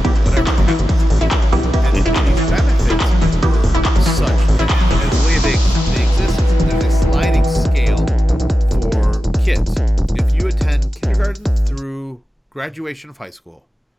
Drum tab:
RD |x---x---x---x---|x---x---x---x---|x---x---x---x---|----------------|
HH |xxoxxxoxxxoxxxox|xxoxxxoxxxoxxxox|xxoxxxoxxxoxxxoo|xxxxxxxxxxxxxxxx|
CP |----x-------x---|----x------xx---|----x-------x---|----------------|
BD |o-o-o---o---o---|o---o---o---o---|o-o-o---o---o---|o---o---o---o---|

RD |----------------|----------------|----------------|
HH |xxxxxxxxxxxxxxxx|xxxxxxxxxxxxxxxx|xxxxxxxxxxxxxxxx|
CP |----------------|----------------|----------------|
BD |o-o-o---o---o---|o---o---o---o---|o-o-o---o---o---|